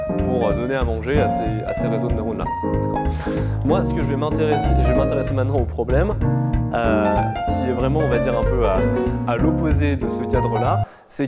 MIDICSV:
0, 0, Header, 1, 4, 480
1, 0, Start_track
1, 0, Tempo, 316623
1, 1749, Time_signature, 4, 2, 24, 8
1, 16429, End_track
2, 0, Start_track
2, 0, Title_t, "Grand piano"
2, 0, Program_c, 0, 0
2, 0, Note_on_c, 0, 75, 66
2, 139, Note_on_c, 0, 53, 55
2, 144, Note_on_c, 0, 55, 51
2, 161, Note_on_c, 0, 50, 55
2, 577, Note_off_c, 0, 75, 0
2, 624, Note_on_c, 0, 74, 78
2, 759, Note_off_c, 0, 53, 0
2, 762, Note_off_c, 0, 55, 0
2, 771, Note_off_c, 0, 50, 0
2, 1065, Note_off_c, 0, 74, 0
2, 1750, Note_on_c, 0, 53, 48
2, 1755, Note_on_c, 0, 58, 43
2, 1766, Note_on_c, 0, 61, 56
2, 1786, Note_on_c, 0, 77, 81
2, 2105, Note_off_c, 0, 53, 0
2, 2107, Note_off_c, 0, 58, 0
2, 2113, Note_off_c, 0, 61, 0
2, 2498, Note_off_c, 0, 77, 0
2, 2541, Note_on_c, 0, 76, 74
2, 2713, Note_on_c, 0, 52, 52
2, 2720, Note_on_c, 0, 58, 47
2, 2729, Note_on_c, 0, 61, 60
2, 2984, Note_off_c, 0, 76, 0
2, 3625, Note_off_c, 0, 52, 0
2, 3628, Note_off_c, 0, 58, 0
2, 3633, Note_off_c, 0, 61, 0
2, 3724, Note_on_c, 0, 82, 76
2, 3984, Note_on_c, 0, 51, 51
2, 3991, Note_on_c, 0, 56, 46
2, 4000, Note_on_c, 0, 60, 58
2, 4428, Note_off_c, 0, 82, 0
2, 4481, Note_on_c, 0, 80, 77
2, 4604, Note_off_c, 0, 51, 0
2, 4608, Note_off_c, 0, 56, 0
2, 4613, Note_off_c, 0, 60, 0
2, 4915, Note_off_c, 0, 80, 0
2, 4940, Note_on_c, 0, 56, 41
2, 4941, Note_on_c, 0, 51, 47
2, 4951, Note_on_c, 0, 60, 52
2, 5097, Note_off_c, 0, 56, 0
2, 5098, Note_off_c, 0, 51, 0
2, 5103, Note_off_c, 0, 60, 0
2, 5581, Note_on_c, 0, 51, 52
2, 5588, Note_on_c, 0, 54, 48
2, 5599, Note_on_c, 0, 58, 56
2, 6331, Note_off_c, 0, 51, 0
2, 6334, Note_off_c, 0, 54, 0
2, 6340, Note_off_c, 0, 58, 0
2, 6530, Note_on_c, 0, 51, 53
2, 6538, Note_on_c, 0, 57, 47
2, 6553, Note_on_c, 0, 61, 55
2, 6854, Note_on_c, 0, 78, 84
2, 7027, Note_off_c, 0, 78, 0
2, 7055, Note_on_c, 0, 77, 76
2, 7338, Note_off_c, 0, 77, 0
2, 7349, Note_on_c, 0, 75, 87
2, 7453, Note_off_c, 0, 51, 0
2, 7457, Note_off_c, 0, 57, 0
2, 7464, Note_off_c, 0, 61, 0
2, 7497, Note_on_c, 0, 51, 51
2, 7502, Note_on_c, 0, 56, 47
2, 7510, Note_on_c, 0, 60, 48
2, 7515, Note_on_c, 0, 61, 56
2, 7859, Note_off_c, 0, 51, 0
2, 7862, Note_off_c, 0, 56, 0
2, 7866, Note_off_c, 0, 60, 0
2, 7869, Note_off_c, 0, 61, 0
2, 7953, Note_off_c, 0, 75, 0
2, 9413, Note_on_c, 0, 51, 55
2, 9421, Note_on_c, 0, 58, 49
2, 9437, Note_on_c, 0, 62, 58
2, 10165, Note_off_c, 0, 51, 0
2, 10170, Note_off_c, 0, 58, 0
2, 10178, Note_off_c, 0, 62, 0
2, 10385, Note_on_c, 0, 55, 54
2, 10391, Note_on_c, 0, 57, 50
2, 10395, Note_on_c, 0, 63, 61
2, 10688, Note_on_c, 0, 81, 98
2, 10743, Note_off_c, 0, 55, 0
2, 10746, Note_off_c, 0, 57, 0
2, 10748, Note_off_c, 0, 63, 0
2, 10863, Note_off_c, 0, 81, 0
2, 10877, Note_on_c, 0, 79, 81
2, 11151, Note_on_c, 0, 77, 89
2, 11167, Note_off_c, 0, 79, 0
2, 11331, Note_on_c, 0, 57, 47
2, 11337, Note_on_c, 0, 60, 45
2, 11344, Note_on_c, 0, 62, 53
2, 11772, Note_off_c, 0, 77, 0
2, 12084, Note_off_c, 0, 57, 0
2, 12087, Note_off_c, 0, 60, 0
2, 12090, Note_off_c, 0, 62, 0
2, 12127, Note_on_c, 0, 73, 82
2, 12289, Note_on_c, 0, 57, 44
2, 12290, Note_on_c, 0, 60, 43
2, 12297, Note_on_c, 0, 62, 47
2, 12301, Note_off_c, 0, 73, 0
2, 12322, Note_on_c, 0, 74, 91
2, 12571, Note_off_c, 0, 57, 0
2, 12571, Note_off_c, 0, 60, 0
2, 12576, Note_off_c, 0, 62, 0
2, 12610, Note_off_c, 0, 74, 0
2, 12619, Note_on_c, 0, 72, 84
2, 12788, Note_off_c, 0, 72, 0
2, 12824, Note_on_c, 0, 70, 73
2, 13097, Note_on_c, 0, 69, 77
2, 13102, Note_off_c, 0, 70, 0
2, 13267, Note_off_c, 0, 69, 0
2, 13277, Note_on_c, 0, 54, 50
2, 13285, Note_on_c, 0, 58, 44
2, 13287, Note_on_c, 0, 59, 46
2, 13292, Note_on_c, 0, 61, 57
2, 13310, Note_on_c, 0, 71, 87
2, 13585, Note_off_c, 0, 71, 0
2, 13586, Note_on_c, 0, 66, 92
2, 13688, Note_off_c, 0, 66, 0
2, 14018, Note_off_c, 0, 54, 0
2, 14021, Note_off_c, 0, 58, 0
2, 14023, Note_off_c, 0, 59, 0
2, 14025, Note_off_c, 0, 61, 0
2, 14226, Note_on_c, 0, 53, 52
2, 14227, Note_on_c, 0, 59, 47
2, 14248, Note_on_c, 0, 63, 57
2, 14583, Note_off_c, 0, 53, 0
2, 14584, Note_off_c, 0, 59, 0
2, 14595, Note_off_c, 0, 63, 0
2, 15179, Note_on_c, 0, 56, 51
2, 15191, Note_on_c, 0, 58, 48
2, 15200, Note_on_c, 0, 65, 55
2, 15702, Note_on_c, 0, 82, 76
2, 15928, Note_off_c, 0, 56, 0
2, 15935, Note_off_c, 0, 58, 0
2, 15940, Note_off_c, 0, 65, 0
2, 15981, Note_off_c, 0, 82, 0
2, 16001, Note_on_c, 0, 78, 74
2, 16159, Note_off_c, 0, 78, 0
2, 16171, Note_on_c, 0, 77, 70
2, 16429, Note_off_c, 0, 77, 0
2, 16429, End_track
3, 0, Start_track
3, 0, Title_t, "Upright bass"
3, 0, Program_c, 1, 32
3, 279, Note_on_c, 1, 41, 92
3, 749, Note_off_c, 1, 41, 0
3, 758, Note_on_c, 1, 38, 87
3, 1223, Note_off_c, 1, 38, 0
3, 1232, Note_on_c, 1, 39, 101
3, 1716, Note_off_c, 1, 39, 0
3, 1729, Note_on_c, 1, 43, 87
3, 2021, Note_off_c, 1, 43, 0
3, 2213, Note_on_c, 1, 46, 88
3, 2502, Note_off_c, 1, 46, 0
3, 2686, Note_on_c, 1, 48, 82
3, 3164, Note_off_c, 1, 48, 0
3, 3175, Note_on_c, 1, 40, 93
3, 3648, Note_off_c, 1, 40, 0
3, 3659, Note_on_c, 1, 41, 83
3, 4131, Note_off_c, 1, 41, 0
3, 4147, Note_on_c, 1, 44, 86
3, 4431, Note_off_c, 1, 44, 0
3, 4624, Note_on_c, 1, 39, 88
3, 4910, Note_off_c, 1, 39, 0
3, 5105, Note_on_c, 1, 32, 102
3, 5574, Note_off_c, 1, 32, 0
3, 5596, Note_on_c, 1, 36, 82
3, 6054, Note_off_c, 1, 36, 0
3, 6063, Note_on_c, 1, 34, 91
3, 6528, Note_off_c, 1, 34, 0
3, 6537, Note_on_c, 1, 33, 91
3, 7010, Note_off_c, 1, 33, 0
3, 7031, Note_on_c, 1, 36, 99
3, 7491, Note_off_c, 1, 36, 0
3, 7500, Note_on_c, 1, 34, 81
3, 7972, Note_off_c, 1, 34, 0
3, 7987, Note_on_c, 1, 32, 99
3, 8447, Note_off_c, 1, 32, 0
3, 8456, Note_on_c, 1, 39, 87
3, 8929, Note_off_c, 1, 39, 0
3, 8936, Note_on_c, 1, 36, 100
3, 9111, Note_off_c, 1, 36, 0
3, 9111, Note_on_c, 1, 34, 60
3, 9253, Note_off_c, 1, 34, 0
3, 9262, Note_on_c, 1, 32, 76
3, 9406, Note_off_c, 1, 32, 0
3, 9415, Note_on_c, 1, 48, 91
3, 9888, Note_off_c, 1, 48, 0
3, 9902, Note_on_c, 1, 46, 97
3, 10188, Note_off_c, 1, 46, 0
3, 10371, Note_on_c, 1, 41, 94
3, 10839, Note_off_c, 1, 41, 0
3, 10848, Note_on_c, 1, 45, 104
3, 11140, Note_off_c, 1, 45, 0
3, 11331, Note_on_c, 1, 41, 78
3, 11806, Note_off_c, 1, 41, 0
3, 11814, Note_on_c, 1, 36, 89
3, 12287, Note_off_c, 1, 36, 0
3, 12296, Note_on_c, 1, 29, 83
3, 12762, Note_off_c, 1, 29, 0
3, 12771, Note_on_c, 1, 31, 94
3, 13246, Note_off_c, 1, 31, 0
3, 13266, Note_on_c, 1, 32, 81
3, 13550, Note_off_c, 1, 32, 0
3, 13740, Note_on_c, 1, 34, 88
3, 14211, Note_off_c, 1, 34, 0
3, 14236, Note_on_c, 1, 37, 88
3, 14699, Note_off_c, 1, 37, 0
3, 14718, Note_on_c, 1, 41, 99
3, 15170, Note_off_c, 1, 41, 0
3, 15179, Note_on_c, 1, 42, 81
3, 15650, Note_off_c, 1, 42, 0
3, 15666, Note_on_c, 1, 46, 92
3, 16133, Note_off_c, 1, 46, 0
3, 16141, Note_on_c, 1, 44, 89
3, 16429, Note_off_c, 1, 44, 0
3, 16429, End_track
4, 0, Start_track
4, 0, Title_t, "Muted upright bass strokes"
4, 105, Note_on_c, 9, 29, 40
4, 257, Note_off_c, 9, 29, 0
4, 2039, Note_on_c, 9, 29, 43
4, 2190, Note_off_c, 9, 29, 0
4, 2519, Note_on_c, 9, 29, 40
4, 2670, Note_off_c, 9, 29, 0
4, 4445, Note_on_c, 9, 29, 44
4, 4597, Note_off_c, 9, 29, 0
4, 4931, Note_on_c, 9, 29, 42
4, 5083, Note_off_c, 9, 29, 0
4, 10210, Note_on_c, 9, 29, 45
4, 10362, Note_off_c, 9, 29, 0
4, 11151, Note_on_c, 9, 29, 43
4, 11302, Note_off_c, 9, 29, 0
4, 13575, Note_on_c, 9, 29, 42
4, 13727, Note_off_c, 9, 29, 0
4, 16429, End_track
0, 0, End_of_file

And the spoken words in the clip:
pour donner à manger à ces, à ces réseaux de neurones là. Moi, ce que je vais m'intéresser maintenant au problème, euh, qui est vraiment, on va dire, un peu à, l'opposé de ce cadre-là, c'est